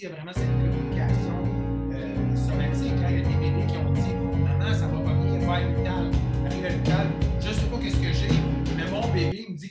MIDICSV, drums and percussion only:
0, 0, Header, 1, 2, 480
1, 0, Start_track
1, 0, Key_signature, 5, "major"
1, 0, Tempo, 723240
1, 232, Time_signature, 4, 2, 24, 8
1, 6184, End_track
2, 0, Start_track
2, 0, Title_t, "Drums"
2, 4070, Note_on_c, 9, 36, 87
2, 4071, Note_on_c, 9, 42, 76
2, 4137, Note_off_c, 9, 36, 0
2, 4137, Note_off_c, 9, 42, 0
2, 4204, Note_on_c, 9, 42, 28
2, 4270, Note_off_c, 9, 42, 0
2, 4317, Note_on_c, 9, 42, 58
2, 4383, Note_off_c, 9, 42, 0
2, 4444, Note_on_c, 9, 42, 45
2, 4511, Note_off_c, 9, 42, 0
2, 4547, Note_on_c, 9, 42, 81
2, 4563, Note_on_c, 9, 38, 100
2, 4613, Note_off_c, 9, 42, 0
2, 4630, Note_off_c, 9, 38, 0
2, 4789, Note_on_c, 9, 42, 67
2, 4791, Note_on_c, 9, 36, 88
2, 4856, Note_off_c, 9, 42, 0
2, 4857, Note_off_c, 9, 36, 0
2, 4923, Note_on_c, 9, 42, 49
2, 4990, Note_off_c, 9, 42, 0
2, 5030, Note_on_c, 9, 36, 75
2, 5030, Note_on_c, 9, 42, 74
2, 5096, Note_off_c, 9, 36, 0
2, 5096, Note_off_c, 9, 42, 0
2, 5264, Note_on_c, 9, 42, 72
2, 5267, Note_on_c, 9, 36, 75
2, 5330, Note_off_c, 9, 42, 0
2, 5333, Note_off_c, 9, 36, 0
2, 5407, Note_on_c, 9, 42, 49
2, 5473, Note_off_c, 9, 42, 0
2, 5503, Note_on_c, 9, 42, 72
2, 5512, Note_on_c, 9, 38, 96
2, 5569, Note_off_c, 9, 42, 0
2, 5578, Note_off_c, 9, 38, 0
2, 5746, Note_on_c, 9, 42, 70
2, 5758, Note_on_c, 9, 38, 32
2, 5812, Note_off_c, 9, 42, 0
2, 5824, Note_off_c, 9, 38, 0
2, 5884, Note_on_c, 9, 42, 47
2, 5951, Note_off_c, 9, 42, 0
2, 5989, Note_on_c, 9, 42, 71
2, 6055, Note_off_c, 9, 42, 0
2, 6123, Note_on_c, 9, 42, 33
2, 6184, Note_off_c, 9, 42, 0
2, 6184, End_track
0, 0, End_of_file